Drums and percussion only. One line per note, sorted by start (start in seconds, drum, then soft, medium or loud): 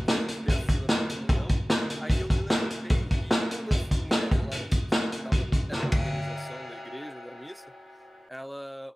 0.08 snare loud
0.08 closed hi-hat medium
0.28 closed hi-hat medium
0.48 kick medium
0.48 closed hi-hat medium
0.69 kick medium
0.69 closed hi-hat medium
0.89 snare loud
0.89 closed hi-hat medium
1.09 closed hi-hat medium
1.29 kick loud
1.29 closed hi-hat medium
1.49 kick medium
1.49 closed hi-hat medium
1.70 snare loud
1.70 closed hi-hat medium
1.90 closed hi-hat medium
2.10 kick medium
2.10 closed hi-hat medium
2.30 kick medium
2.30 closed hi-hat medium
2.50 snare medium
2.50 closed hi-hat medium
2.70 closed hi-hat medium
2.90 kick loud
2.90 closed hi-hat medium
3.11 kick medium
3.11 closed hi-hat medium
3.31 snare loud
3.31 closed hi-hat medium
3.51 closed hi-hat medium
3.71 kick medium
3.71 closed hi-hat medium
3.91 kick medium
3.91 closed hi-hat medium
4.11 snare medium
4.11 closed hi-hat medium
4.32 kick medium
4.32 closed hi-hat medium
4.51 closed hi-hat medium
4.71 kick medium
4.71 closed hi-hat medium
4.92 snare loud
4.92 closed hi-hat medium
5.12 closed hi-hat medium
5.32 kick medium
5.32 closed hi-hat medium
5.52 kick medium
5.52 closed hi-hat medium
5.72 snare soft
5.82 high tom soft
5.92 kick medium
5.92 ride medium